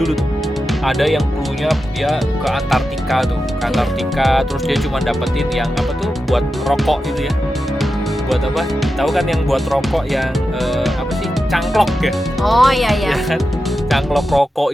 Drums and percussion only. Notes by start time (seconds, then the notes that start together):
0.05 closed hi-hat
0.18 kick, closed hi-hat
0.43 closed hi-hat
0.56 closed hi-hat
0.69 kick, snare, closed hi-hat
0.94 closed hi-hat
1.07 closed hi-hat
1.20 kick, closed hi-hat
1.45 closed hi-hat
1.58 closed hi-hat
1.71 kick, snare, closed hi-hat
1.83 closed hi-hat
1.96 closed hi-hat
2.09 closed hi-hat
2.21 kick, closed hi-hat
2.47 closed hi-hat
2.60 closed hi-hat
2.72 kick, snare, closed hi-hat
2.98 closed hi-hat
3.10 closed hi-hat
3.23 kick, closed hi-hat
3.49 closed hi-hat
3.61 closed hi-hat
3.74 kick, snare, closed hi-hat
3.87 closed hi-hat
3.99 closed hi-hat
4.12 closed hi-hat
4.25 kick, closed hi-hat
4.50 closed hi-hat
4.63 closed hi-hat
4.76 kick, snare, closed hi-hat
5.01 closed hi-hat
5.14 closed hi-hat
5.26 kick, closed hi-hat
5.39 closed hi-hat
5.52 closed hi-hat
5.65 closed hi-hat
5.77 kick, snare, closed hi-hat
5.90 closed hi-hat
6.03 closed hi-hat
6.16 closed hi-hat
6.28 kick, closed hi-hat
6.54 open hi-hat
6.66 closed hi-hat
6.79 kick, snare, closed hi-hat
7.04 open hi-hat
7.17 closed hi-hat
7.30 kick, closed hi-hat
7.55 open hi-hat
7.68 closed hi-hat
7.81 kick, snare, closed hi-hat
7.93 closed hi-hat
8.06 open hi-hat
8.19 closed hi-hat
8.31 kick, closed hi-hat
8.57 open hi-hat
8.70 closed hi-hat
8.82 kick, snare, closed hi-hat
9.08 open hi-hat
9.21 closed hi-hat
9.33 kick, closed hi-hat
9.59 open hi-hat
9.71 closed hi-hat
9.84 kick, snare, closed hi-hat
9.97 closed hi-hat
10.09 open hi-hat
10.22 closed hi-hat
10.35 kick, closed hi-hat
10.60 open hi-hat
10.73 closed hi-hat
10.86 kick, snare, closed hi-hat
11.11 open hi-hat
11.24 closed hi-hat
11.37 kick, closed hi-hat
11.62 open hi-hat
11.75 closed hi-hat
11.87 kick, snare, closed hi-hat
12.00 closed hi-hat
12.13 open hi-hat
12.26 closed hi-hat
12.38 kick, closed hi-hat
12.51 closed hi-hat
12.64 open hi-hat
12.76 closed hi-hat
12.89 kick, snare, closed hi-hat
13.02 closed hi-hat
13.15 open hi-hat
13.27 closed hi-hat
13.40 kick, closed hi-hat, high tom
13.53 closed hi-hat, high tom
13.65 open hi-hat, high tom
13.78 closed hi-hat, mid tom
13.91 kick, snare, closed hi-hat, mid tom
14.04 closed hi-hat
14.16 mid tom, open hi-hat
14.29 mid tom, open hi-hat